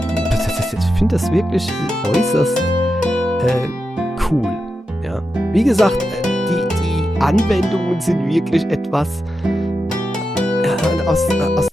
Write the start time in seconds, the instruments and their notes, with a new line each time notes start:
Already playing: nylon-string guitar E2 A3 C4 E4
0.02 bouzouki E5
0.09 bouzouki E5
0.17 bouzouki E5
0.25 bouzouki E5
0.30 nylon-string guitar A3 C4 E4, bouzouki E5
0.40 bouzouki E5
0.49 bouzouki E5
0.57 bouzouki E5
0.62 bouzouki E5
0.76 nylon-string guitar F2
1.22 nylon-string guitar A3 C4 F4
1.68 nylon-string guitar C3, bouzouki G4
1.89 bouzouki A4
2.05 bouzouki C5
2.13 nylon-string guitar A3 C4 F4, bouzouki B4
2.56 nylon-string guitar F2, bouzouki C5
3.02 nylon-string guitar A3 C4 F4, bouzouki B4
3.48 nylon-string guitar C3, bouzouki G4
3.96 nylon-string guitar A3 C4 F4
4.43 nylon-string guitar A3 C4 F4
4.88 nylon-string guitar E2
5.34 nylon-string guitar G3 B3 E4
5.78 nylon-string guitar B2, bouzouki B4
6.00 bouzouki C5
6.24 nylon-string guitar G3 B3 E4, bouzouki B4
6.69 nylon-string guitar E2, bouzouki A4
7.15 nylon-string guitar G3 B3 E4
7.38 bouzouki G4
7.61 nylon-string guitar B2, bouzouki E4
8.07 nylon-string guitar G3 B3 E4
8.52 nylon-string guitar G3 B3 E4
8.99 nylon-string guitar E2
9.44 nylon-string guitar G3 B3 E4
9.90 nylon-string guitar B2, bouzouki G4
10.14 bouzouki A4
10.35 nylon-string guitar G3 E4, bouzouki B4
10.78 nylon-string guitar E2, bouzouki D5
10.84 bouzouki C5
11.28 nylon-string guitar G3 B3 E4, bouzouki B4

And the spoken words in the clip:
Ich finde das wirklich äußerst äh, cool. Ja. Wie gesagt, äh, die, die Anwendungen sind wirklich etwas, aus, aus